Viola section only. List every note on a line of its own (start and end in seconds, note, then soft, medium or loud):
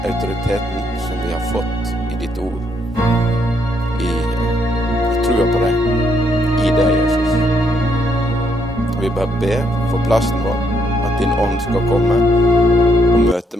2.96 5.83 A#4 soft
2.96 5.83 C#5 soft
5.87 8.73 A#4 soft
5.87 8.73 C#5 soft
8.77 11.63 G#3 soft
8.77 11.64 C#5 soft
11.67 13.32 G#4 soft
11.67 13.32 C#5 soft